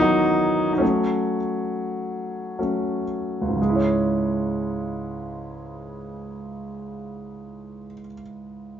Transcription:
Already playing: D#3 E3 F#3 B3 C#4
0.00 F#3 D#4
0.73 D#4
0.78 F#3 A3 C#4
2.59 F#3 A3 C#4
3.41 C#2
3.48 G#2
3.56 C#3
3.61 G#3
3.69 E4
3.76 C#5

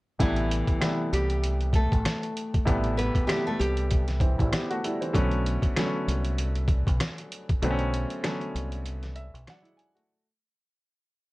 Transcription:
0.19 A1 C3 E3 G3 A3 B3 E4, kick, closed hi-hat
0.36 closed hi-hat
0.51 closed hi-hat
0.67 kick, closed hi-hat
0.80 C3 E3 G3 A3 B3, cross-stick, snare, closed hi-hat
1.13 C2 G3 G4, closed hi-hat
1.30 closed hi-hat
1.44 closed hi-hat
1.61 closed hi-hat
1.73 A3 A4, kick, closed hi-hat
1.92 A1, kick, closed hi-hat
2.05 cross-stick, snare, closed hi-hat
2.23 closed hi-hat
2.37 closed hi-hat
2.54 kick, closed hi-hat
2.65 A1 C3 E3 G3 A3 B3, kick, closed hi-hat
2.84 closed hi-hat
2.97 B3 B4, closed hi-hat
3.15 kick, closed hi-hat
3.27 C3 E3 G3 A3 B3 G4, cross-stick, snare, closed hi-hat
3.47 A3 A4
3.59 C2 G3 G4, closed hi-hat
3.77 closed hi-hat
3.91 kick, closed hi-hat
4.08 snare, closed hi-hat
4.20 E3 C4, kick, closed hi-hat
4.38 A1 G3 E4, kick, closed hi-hat
4.53 B3 G4, cross-stick, snare, closed hi-hat
4.70 A3 F#4, closed hi-hat
4.84 G3 E4, closed hi-hat
5.01 E3 C4, closed hi-hat
5.13 B1 D3 F#3 A3 B3 C#4, kick, closed hi-hat
5.31 closed hi-hat
5.46 closed hi-hat
5.62 kick, closed hi-hat
5.76 D3 F#3 A3 B3 C#4, cross-stick, snare, closed hi-hat
6.08 C2, closed hi-hat
6.25 closed hi-hat
6.38 closed hi-hat
6.55 closed hi-hat
6.68 kick, closed hi-hat
6.87 B1, kick, closed hi-hat
7.00 cross-stick, snare, closed hi-hat
7.18 closed hi-hat
7.32 closed hi-hat
7.49 kick, closed hi-hat
7.62 B1 D3 F#3 A3 B3 C4, closed hi-hat
7.70 C#4
7.79 closed hi-hat
7.94 closed hi-hat
8.10 closed hi-hat
8.23 D3 F#3 A3 B3 C#4, cross-stick, snare, closed hi-hat
8.41 closed hi-hat
8.55 C2, closed hi-hat
8.72 closed hi-hat
8.86 closed hi-hat
9.03 snare, closed hi-hat
9.16 E5, closed hi-hat
9.34 B1, closed hi-hat
9.47 F#3 D4 F#5, cross-stick, snare, closed hi-hat
9.62 G#3 E4, closed hi-hat
9.77 G#5, closed hi-hat
9.95 A3 F#4, closed hi-hat

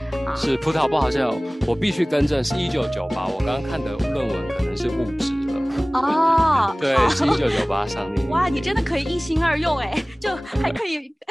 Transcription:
Already playing: A#1 C4 C#4 G#4 D#5
0.12 F3 C4 C#4 G#4 C#5, closed hi-hat
0.42 A#4, snare, closed hi-hat
0.72 F3 C4 C#4 G#4, closed hi-hat
0.83 G#4
1.01 F1 C4 D#4 A4, kick, closed hi-hat
1.31 F3 C4 D#4 A4, closed hi-hat
1.50 snare
1.61 A1, kick, snare, closed hi-hat
1.91 F3 C4 D#4 A4, closed hi-hat
2.21 A1, kick, snare
2.50 C2 F3 C4 D#4 A4 F5, snare
2.68 snare
2.80 D#5, snare
3.10 F3 C4 D#4 A4, snare
3.28 snare
3.39 A#1 C#4 G#4 C5, kick, crash
3.70 G#3 C#4 F4 C5, closed hi-hat
3.86 closed hi-hat
3.99 A#1, kick, snare, closed hi-hat
4.04 D#5
4.20 C#5
4.29 G#3 C#4 F4 C5, closed hi-hat
4.34 A#4
4.50 C#5
4.59 A#1 G#4, kick, closed hi-hat
4.76 closed hi-hat
4.80 F4
4.89 G#3 C#4 E4 F4 C5, closed hi-hat
5.05 D#4, closed hi-hat
5.19 C#4, snare, closed hi-hat
5.48 G#3 C#4 F4 C5, closed hi-hat
5.65 closed hi-hat
5.78 D#2 C#4 F4 F#4, kick, closed hi-hat
6.08 F#3 C#4 F4 A#4, closed hi-hat
6.24 closed hi-hat
6.38 F#2, kick, snare, closed hi-hat
6.54 closed hi-hat
6.68 F#3 C#4 F4 A#4, closed hi-hat
6.97 F#2 A#4, kick, closed hi-hat
7.27 A#1 F#3 C#4 F4 A#4, closed hi-hat
7.47 G#4
7.57 snare, closed hi-hat
7.74 closed hi-hat
7.87 F#3 C#4 F4 A#4, closed hi-hat
7.91 A#4
8.16 A#1 C4 C#4 G#4, kick, closed hi-hat
8.47 G#3 C#4 F4 C5, closed hi-hat
8.63 closed hi-hat
8.76 A#1, kick, snare, closed hi-hat
9.06 G#3 C#4 F4 C5, closed hi-hat
9.36 A#1, kick, closed hi-hat
9.53 closed hi-hat
9.66 G#3 C#4 F4 C5, closed hi-hat
9.82 closed hi-hat
9.96 snare, closed hi-hat
10.25 G#3 C#4 F4 C5, closed hi-hat
10.42 closed hi-hat
10.55 A#1 C4 C#4 G#4, kick, closed hi-hat

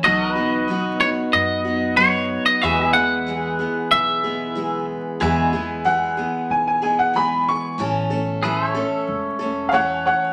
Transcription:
0.03 B1 B2 F#3 B3 D#4 F#4 A4 B4 D#5 F#5
0.31 B4
0.35 B3 D#4 F#4
0.68 F#3 B3 D#4 F#4
1.00 B3 D#4 F#4 C#5
1.33 F#2 D#5
1.64 B3 D#4 F#4
1.97 F#3 B3 D#4 F#4 C#5
2.46 D#5
2.62 E2 B2 E3 G#3 B3 E4 F#4 G#4 B4 D#5 E5
2.85 G#4 E5
2.93 E3 G#3 B3 G#4 F#5
3.27 E3 G#3 B3 G#4
3.59 E3 G#3 B3 G#4
3.91 B1 E5
4.24 E3 G#3 B3 G#4
4.55 E3 G#3 B3 G#4
5.20 E2 B2 E3 G#3 B3 G#4 B4 E5
5.53 E3 G#3 B3 G#4
5.85 E3 G#3 B3 G#4 F#5
6.17 E3 G#3 B3 G#4
6.50 B1 G#5
6.67 G#5
6.82 E3 G#3 B3 G#4 G#5
6.99 F#5
7.13 E3 G#3 B3 G#4 B5
7.48 C#6
7.78 A1 A2 E3 A3 C#4 A4
8.10 A3 C#4 A4
8.43 E3 A3 C#4 G#4 A4 B4 E5
8.63 A4
8.69 C#5
8.75 A3 C#4 A4
9.08 E1
9.39 A3 C#4 A4
9.69 E3 A3 C#5 F5
9.73 C#4 A4 F#5
10.06 C#5 F#5

